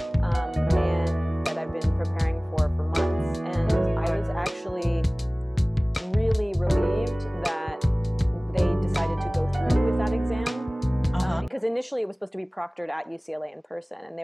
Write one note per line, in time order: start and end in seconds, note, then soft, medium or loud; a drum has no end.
0.00 0.65 B2 medium
0.00 0.66 B3 medium
0.00 0.67 D#4 medium
0.00 0.68 A4 medium
0.00 0.69 C5 medium
0.00 0.32 D#5 soft
0.14 0.31 A1 medium
0.14 kick medium
0.32 0.53 F#5 medium
0.32 kick medium
0.32 closed hi-hat soft
0.54 0.70 D#2 medium
0.54 0.91 D#5 medium
0.54 closed hi-hat soft
0.67 2.89 E3 medium
0.67 2.91 B3 medium
0.67 kick medium
0.71 1.41 E2 medium
0.71 2.92 F#4 medium
0.71 2.93 A4 medium
0.71 closed hi-hat medium
0.76 2.94 D5 medium
1.07 closed hi-hat medium
1.46 cross-stick loud
1.46 closed hi-hat medium
1.69 muted fingered electric bass stroke soft
1.81 2.55 F#2 medium
1.81 kick medium
1.81 closed hi-hat medium
2.05 closed hi-hat soft
2.19 kick medium
2.19 closed hi-hat medium
2.58 2.92 E2 medium
2.58 kick medium
2.58 closed hi-hat medium
2.94 3.18 E2 medium
2.94 3.69 E3 medium
2.94 3.70 B3 medium
2.94 3.69 F#4 medium
2.94 3.71 G#4 medium
2.94 cross-stick loud
2.94 closed hi-hat medium
2.99 3.72 D5 medium
3.18 3.32 D2 medium
3.35 closed hi-hat medium
3.53 3.69 G#1 medium
3.53 closed hi-hat soft
3.67 4.41 A1 medium
3.67 6.64 A3 medium
3.67 6.65 E4 medium
3.67 kick loud
3.67 closed hi-hat medium
3.71 6.67 F#4 medium
3.71 6.68 B4 medium
3.75 6.69 C#5 medium
4.06 closed hi-hat medium
4.46 cross-stick medium
4.46 closed hi-hat medium
4.69 muted fingered electric bass stroke soft
4.82 5.55 B1 medium
4.82 closed hi-hat medium
5.04 kick medium
5.04 closed hi-hat soft
5.19 closed hi-hat medium
5.57 5.92 A1 medium
5.57 kick medium
5.57 closed hi-hat medium
5.77 kick medium
5.95 cross-stick loud
5.95 closed hi-hat medium
6.14 6.30 G1 medium
6.14 kick medium
6.31 kick medium
6.31 closed hi-hat medium
6.54 6.71 F#1 medium
6.54 closed hi-hat soft
6.67 8.52 G3 medium
6.67 8.53 D4 medium
6.67 kick loud
6.71 7.41 G1 medium
6.71 8.54 F#4 medium
6.71 8.56 A4 medium
6.71 closed hi-hat medium
6.76 6.80 A#4 medium
6.83 8.60 B4 medium
7.07 closed hi-hat medium
7.45 cross-stick loud
7.45 closed hi-hat medium
7.68 muted fingered electric bass stroke soft
7.81 8.54 A1 medium
7.81 kick medium
7.81 closed hi-hat medium
8.05 closed hi-hat soft
8.19 kick medium
8.19 closed hi-hat medium
8.56 9.29 G1 medium
8.56 9.71 F#3 soft
8.56 9.69 G3 medium
8.56 9.70 D4 soft
8.56 9.71 A4 soft
8.56 kick medium
8.56 closed hi-hat medium
8.61 9.72 D5 medium
8.94 9.16 B5 medium
8.94 cross-stick medium
8.94 closed hi-hat medium
9.18 9.53 G5 medium
9.34 9.68 F#1 medium
9.34 closed hi-hat medium
9.53 9.90 F#5 medium
9.53 closed hi-hat soft
9.66 11.48 B2 medium
9.66 11.48 B3 medium
9.66 kick loud
9.70 10.41 B1 medium
9.70 11.48 D#4 medium
9.70 11.48 A4 medium
9.70 closed hi-hat medium
9.76 11.48 C5 medium
10.07 closed hi-hat medium
10.46 cross-stick loud
10.46 closed hi-hat medium
10.67 muted fingered electric bass stroke soft
10.82 11.48 C2 medium
10.82 closed hi-hat medium
11.04 kick medium
11.04 closed hi-hat soft
11.20 closed hi-hat medium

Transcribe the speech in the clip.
um, and that I've been preparing for for months. And mm-hmm. I was actually really relieved that they decided to go through with that exam uh-huh. Um, because initially it was supposed to be proctored at UCLA in person, and they